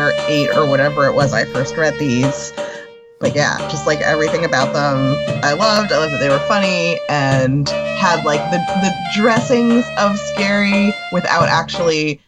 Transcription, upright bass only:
0.00 0.38 D2 medium
0.53 1.14 D2 medium
1.20 2.42 D2 medium
3.23 4.46 D2 medium
4.60 5.21 D2 medium
5.28 6.50 D2 medium
7.32 8.54 D2 medium
8.68 9.29 D2 medium
9.36 10.58 D2 medium
11.40 11.90 D2 medium

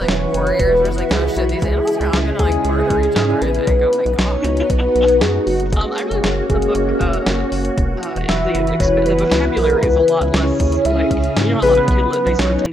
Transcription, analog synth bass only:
0.08 0.26 E1 medium
0.34 0.52 F#1 medium
0.59 0.87 E1 loud
0.85 1.03 F#1 medium
1.11 1.29 C#2 medium
1.36 1.54 B1 loud
1.62 1.80 C#2 loud
2.00 2.10 C#2 medium
2.13 2.31 C#2 loud
2.39 2.57 D#2 medium
2.65 2.83 C#2 loud
2.90 3.08 C#2 medium
3.16 3.34 G#2 medium
3.42 3.60 A#1 medium
3.67 3.85 B1 loud
4.06 4.15 B1 loud
4.18 4.36 B1 loud
4.44 4.62 C#2 medium
4.70 4.88 B1 loud
4.95 5.23 B1 medium
5.21 5.39 F#2 medium
5.47 5.83 F#1 loud
6.11 6.20 F#1 loud
6.24 6.42 F#1 loud
6.50 6.68 F#1 medium
6.75 6.93 F#1 loud
7.01 7.19 E1 medium
7.26 7.44 F#1 medium
7.52 7.70 F#1 medium
7.78 7.96 E1 loud
8.16 8.25 E1 loud
8.29 8.47 E1 loud
8.54 8.72 F#1 medium
8.80 9.07 E1 loud
9.06 9.24 F#1 loud
9.31 9.49 C#2 medium
9.57 9.75 B1 loud
9.83 10.01 C#2 loud
10.21 10.30 C#2 loud
10.34 10.52 C#2 loud
10.60 10.78 D#2 medium
10.85 11.03 C#2 loud
11.11 11.29 C#2 medium
11.37 11.54 G#2 medium
11.62 11.80 A#1 medium
11.88 12.06 B1 loud
12.26 12.35 B1 loud
12.39 12.57 B1 loud

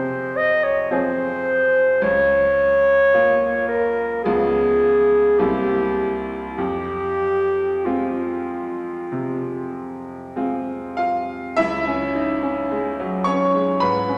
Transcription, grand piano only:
0.00 1.57 C3 soft
0.00 0.91 F3 soft
0.00 0.91 C4 soft
0.00 0.92 G#4 soft
0.91 1.98 F3 soft
0.91 1.98 C4 soft
0.91 1.99 G#4 soft
2.02 3.10 C#2 medium
3.14 4.21 A#3 soft
3.14 4.21 F4 medium
4.25 5.36 C#2 medium
4.25 5.35 F3 soft
4.25 5.36 B3 soft
4.25 5.36 F4 soft
5.39 6.54 C2 medium
5.39 6.54 A#3 soft
5.39 6.54 C4 soft
5.39 6.55 E4 soft
6.58 7.81 F2 medium
7.85 9.07 G#3 soft
7.85 9.08 C4 soft
7.85 9.08 F4 soft
9.12 11.11 C3 soft
10.36 11.55 G#3 soft
10.36 11.55 C4 soft
10.36 10.97 F4 soft
10.97 11.54 F4 soft
10.97 11.58 F5 medium
11.56 13.77 C#2 medium
11.56 13.22 E4 medium
11.56 13.25 E5 medium
11.87 12.32 C#4 medium
12.15 12.43 D#4 soft
12.43 12.88 C#4 soft
12.71 13.16 G#3 medium
13.00 13.27 F#3 soft
13.24 13.70 C#4 medium
13.24 13.76 C#5 medium
13.24 13.79 C#6 medium
13.55 13.97 G#3 soft
13.80 14.18 G#2 medium
13.80 14.18 B4 medium
13.80 14.18 B5 medium
14.08 14.18 C#4 soft

